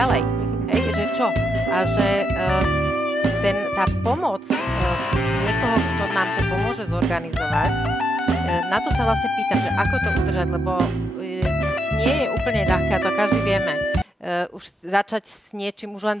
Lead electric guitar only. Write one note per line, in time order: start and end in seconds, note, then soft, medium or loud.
0.77 0.91 C5 medium
0.94 2.14 E5 medium
2.18 2.47 E5 medium
2.49 2.62 D5 medium
2.65 3.85 D5 medium
4.53 4.83 E4 medium
4.53 4.83 C5 medium
4.84 5.12 E4 medium
4.84 5.14 C5 medium
5.16 5.44 G4 medium
5.16 5.45 C5 medium
5.47 5.75 E4 medium
5.47 5.76 A4 medium
5.78 6.06 E4 medium
5.78 6.08 A4 medium
6.10 6.38 E4 medium
6.10 6.40 A4 medium
6.42 6.71 G4 medium
7.37 7.51 F#5 loud
7.54 7.66 A5 medium
7.69 7.83 F#5 medium
7.86 7.98 F#5 medium
8.01 8.15 A5 medium
8.19 8.30 F#5 medium
8.33 8.47 F#5 medium
8.49 8.63 A5 medium
8.63 8.91 F#5 medium
8.95 10.15 G5 loud
11.46 11.63 E5 medium
11.63 11.77 D5 medium
11.77 12.37 E5 medium
12.40 12.69 E5 medium
12.71 13.00 E5 medium
13.03 13.93 D5 medium
13.98 14.02 F#5 loud